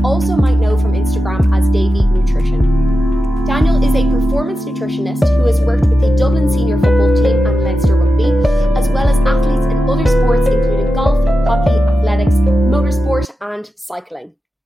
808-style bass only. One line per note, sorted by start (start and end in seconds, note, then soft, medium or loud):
0.00 0.35 C2 loud
0.39 1.21 C2 loud
1.19 1.39 B1 medium
1.40 1.98 C2 loud
2.00 2.58 D1 loud
2.60 3.57 D1 loud
3.61 4.38 D1 loud
5.22 5.80 C2 loud
5.83 6.79 C2 loud
6.83 7.65 C2 loud
7.64 7.83 B1 loud
7.84 8.42 C2 loud
8.44 9.02 D1 loud
9.05 10.01 D1 loud
10.05 11.02 D1 loud
11.06 11.64 D1 loud
11.66 12.24 C2 loud
12.27 13.24 C2 loud